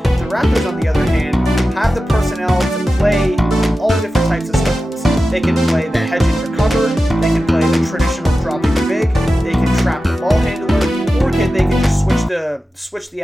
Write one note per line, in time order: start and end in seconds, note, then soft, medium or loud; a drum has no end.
0.00 2.06 E3 medium
0.04 0.22 E1 loud
0.04 0.34 G3 medium
0.04 2.08 G3 medium
0.04 0.34 B3 medium
0.04 2.08 B3 medium
0.04 0.15 B3 medium
0.04 0.34 E4 medium
0.04 0.34 F#4 medium
0.04 0.15 B4 loud
0.04 2.08 F#5 medium
0.04 kick loud
0.04 closed hi-hat loud
0.18 closed hi-hat medium
0.30 closed hi-hat medium
0.43 0.61 D2 loud
0.43 0.82 G3 medium
0.43 0.54 A3 medium
0.43 0.82 B3 medium
0.43 0.82 E4 medium
0.43 0.82 G4 medium
0.43 0.53 A4 medium
0.43 kick loud
0.43 closed hi-hat medium
0.56 0.66 B3 medium
0.56 0.66 B4 medium
0.56 snare medium
0.56 clap loud
0.56 closed hi-hat medium
0.69 closed hi-hat medium
0.82 kick loud
0.82 closed hi-hat medium
0.94 1.21 E1 medium
0.94 1.73 G3 medium
0.94 1.73 B3 medium
0.94 1.05 D4 medium
0.94 1.73 E4 medium
0.94 1.73 F#4 medium
0.94 1.04 D5 medium
0.94 closed hi-hat medium
1.07 1.18 E4 medium
1.07 1.17 E5 medium
1.07 kick loud
1.07 closed hi-hat loud
1.20 closed hi-hat medium
1.33 1.68 B1 medium
1.33 closed hi-hat medium
1.46 1.56 D4 medium
1.46 1.56 D5 medium
1.46 closed hi-hat medium
1.58 snare medium
1.58 clap loud
1.58 closed hi-hat loud
1.72 closed hi-hat medium
1.84 1.93 E1 loud
1.84 open hi-hat medium
1.97 closed hi-hat soft
2.10 2.27 F#1 loud
2.10 2.39 F#3 medium
2.10 2.39 A3 medium
2.10 4.13 A3 medium
2.10 4.13 D4 medium
2.10 2.39 D4 medium
2.10 2.30 D4 medium
2.10 2.39 F#4 medium
2.10 2.29 D5 loud
2.10 kick loud
2.10 closed hi-hat loud
2.23 closed hi-hat medium
2.36 closed hi-hat medium
2.48 2.66 C2 loud
2.48 2.87 F#3 medium
2.48 2.87 A3 medium
2.48 2.87 D4 medium
2.48 2.88 F#4 medium
2.48 2.59 F#4 medium
2.48 2.58 F#5 medium
2.48 kick loud
2.48 closed hi-hat medium
2.61 2.81 D4 medium
2.61 2.81 D5 medium
2.61 snare medium
2.61 clap loud
2.61 closed hi-hat medium
2.74 closed hi-hat medium
2.87 2.97 C4 medium
2.87 2.97 C5 medium
2.87 kick loud
2.87 closed hi-hat medium
2.99 3.26 F#1 medium
2.99 3.78 F#3 medium
2.99 3.78 A3 medium
2.99 3.78 D4 medium
2.99 3.78 F#4 medium
2.99 closed hi-hat medium
3.12 3.23 D4 medium
3.12 3.22 D5 medium
3.12 closed hi-hat loud
3.25 closed hi-hat medium
3.38 3.73 A1 medium
3.38 closed hi-hat medium
3.51 3.61 A3 medium
3.51 3.61 A4 medium
3.51 closed hi-hat medium
3.63 snare medium
3.63 clap loud
3.63 closed hi-hat loud
3.77 closed hi-hat medium
3.89 3.98 F#2 loud
3.89 4.00 A3 medium
3.89 3.99 A4 medium
3.89 open hi-hat medium
4.02 closed hi-hat medium
4.15 4.32 A1 loud
4.15 4.44 E3 medium
4.15 12.29 E3 medium
4.15 4.44 A3 medium
4.15 6.18 A3 medium
4.15 8.21 C4 medium
4.15 4.44 C4 medium
4.15 4.25 C4 medium
4.15 4.44 E4 medium
4.15 4.25 C5 loud
4.15 closed hi-hat loud
4.28 closed hi-hat medium
4.41 closed hi-hat medium
4.53 4.71 F#1 loud
4.53 4.92 E3 medium
4.53 4.92 A3 medium
4.53 4.64 A3 medium
4.53 4.93 C4 medium
4.53 4.93 G4 medium
4.53 4.63 A4 medium
4.53 closed hi-hat medium
4.66 4.77 C4 medium
4.66 4.76 C5 medium
4.66 snare medium
4.66 clap loud
4.66 closed hi-hat medium
4.79 closed hi-hat medium
4.92 closed hi-hat medium
5.05 5.31 A1 medium
5.05 5.83 E3 medium
5.05 5.83 A3 medium
5.05 5.83 C4 medium
5.05 5.15 D4 medium
5.05 5.83 E4 medium
5.05 5.15 D5 medium
5.05 closed hi-hat soft
5.17 5.28 E4 medium
5.17 5.27 E5 medium
5.17 kick loud
5.17 closed hi-hat loud
5.30 closed hi-hat medium
5.43 5.78 E2 medium
5.43 closed hi-hat medium
5.56 5.66 C4 medium
5.56 5.66 C5 medium
5.56 closed hi-hat medium
5.69 snare medium
5.69 clap loud
5.69 closed hi-hat loud
5.82 closed hi-hat soft
5.94 6.03 A2 loud
5.94 open hi-hat medium
6.08 closed hi-hat soft
6.20 6.38 A1 loud
6.20 6.49 E3 medium
6.20 12.29 G3 medium
6.20 6.49 A3 medium
6.20 6.50 C4 medium
6.20 6.40 C4 medium
6.20 6.50 E4 medium
6.20 6.40 C5 loud
6.20 kick loud
6.20 closed hi-hat loud
6.33 closed hi-hat medium
6.46 closed hi-hat medium
6.58 6.76 F#1 loud
6.58 6.98 E3 medium
6.58 6.98 A3 medium
6.58 6.69 A3 medium
6.58 6.98 C4 medium
6.58 6.98 D4 medium
6.58 6.68 A4 medium
6.58 kick loud
6.58 closed hi-hat medium
6.71 6.91 C4 medium
6.71 6.91 C5 medium
6.71 snare medium
6.71 clap loud
6.71 closed hi-hat medium
6.84 closed hi-hat medium
6.97 7.07 D4 medium
6.97 7.07 D5 medium
6.97 kick loud
6.97 closed hi-hat medium
7.10 7.36 A1 medium
7.10 7.88 E3 medium
7.10 7.88 A3 medium
7.10 7.88 C4 medium
7.10 7.88 E4 medium
7.10 closed hi-hat medium
7.23 7.33 E4 medium
7.23 7.32 E5 medium
7.23 closed hi-hat loud
7.35 closed hi-hat medium
7.48 7.83 E2 medium
7.48 closed hi-hat medium
7.61 7.71 C4 medium
7.61 7.71 C5 medium
7.61 closed hi-hat medium
7.74 snare medium
7.74 clap loud
7.74 closed hi-hat loud
7.87 closed hi-hat medium
7.99 8.08 B1 loud
7.99 8.10 C4 medium
7.99 8.09 C5 medium
7.99 open hi-hat medium
8.13 closed hi-hat medium
8.25 8.43 E1 loud
8.25 8.54 G3 medium
8.25 8.55 B3 medium
8.25 12.29 B3 medium
8.25 8.35 B3 medium
8.25 8.55 E4 medium
8.25 10.28 F#4 medium
8.25 8.55 F#4 medium
8.25 8.35 B4 loud
8.25 kick loud
8.25 closed hi-hat loud
8.38 closed hi-hat medium
8.51 closed hi-hat medium
8.64 8.81 D2 loud
8.64 9.03 G3 medium
8.64 8.74 A3 medium
8.64 9.03 B3 medium
8.64 9.03 E4 medium
8.64 9.03 F#4 medium
8.64 8.73 A4 medium
8.64 kick loud
8.64 closed hi-hat medium
8.76 8.87 B3 medium
8.76 8.86 B4 medium
8.76 snare medium
8.76 clap loud
8.76 closed hi-hat medium
8.90 closed hi-hat medium
9.02 kick loud
9.02 closed hi-hat medium
9.15 9.41 E1 medium
9.15 9.93 G3 medium
9.15 9.93 B3 medium
9.15 9.25 D4 medium
9.15 9.93 E4 medium
9.15 9.93 A4 medium
9.15 9.25 D5 medium
9.15 closed hi-hat medium
9.28 9.38 E4 medium
9.28 9.37 E5 medium
9.28 kick loud
9.28 closed hi-hat loud
9.40 closed hi-hat medium
9.53 9.88 B1 medium
9.53 closed hi-hat medium
9.66 9.77 B3 medium
9.66 9.76 B4 medium
9.66 closed hi-hat medium
9.79 snare medium
9.79 clap loud
9.79 closed hi-hat loud
9.92 closed hi-hat medium
10.05 10.13 E2 loud
10.05 open hi-hat medium
10.18 closed hi-hat soft
10.30 10.48 E1 loud
10.30 10.60 G3 medium
10.30 10.60 B3 medium
10.30 10.50 B3 medium
10.30 12.29 E4 medium
10.30 10.60 E4 medium
10.30 10.60 F#4 medium
10.30 10.50 B4 loud
10.30 kick loud
10.30 closed hi-hat loud
10.44 closed hi-hat medium
10.56 closed hi-hat medium
10.69 10.86 D2 loud
10.69 11.08 G3 medium
10.69 10.79 A3 medium
10.69 11.08 B3 medium
10.69 11.08 E4 medium
10.69 11.08 F#4 medium
10.69 10.79 A4 medium
10.69 kick loud
10.69 closed hi-hat medium
10.82 11.02 B3 medium
10.82 11.01 B4 medium
10.82 snare medium
10.82 clap loud
10.82 closed hi-hat medium
10.95 closed hi-hat medium
11.07 11.18 D4 medium
11.07 11.17 D5 medium
11.07 kick loud
11.07 closed hi-hat medium
11.20 11.46 E1 medium
11.20 11.98 G3 medium
11.20 11.98 B3 medium
11.20 11.98 E4 medium
11.20 11.98 F#4 medium
11.20 closed hi-hat medium
11.33 11.43 E4 medium
11.33 11.43 E5 medium
11.33 closed hi-hat loud
11.46 closed hi-hat medium
11.59 11.82 F#1 medium
11.59 closed hi-hat medium
11.71 11.82 B3 medium
11.71 11.81 B4 medium
11.71 closed hi-hat medium
11.84 12.07 G1 medium
11.84 snare medium
11.84 clap loud
11.84 closed hi-hat loud
11.97 closed hi-hat soft
12.10 12.29 A1 medium
12.10 12.20 B3 medium
12.10 12.20 B4 medium
12.10 open hi-hat medium
12.23 closed hi-hat soft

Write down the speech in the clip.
The Raptors on the other hand have the personnel to play all different types of styles. They can play the hedge and recover, they can play the traditional dropping the big, they can trap the ball handler, or can, they can just switch the switch the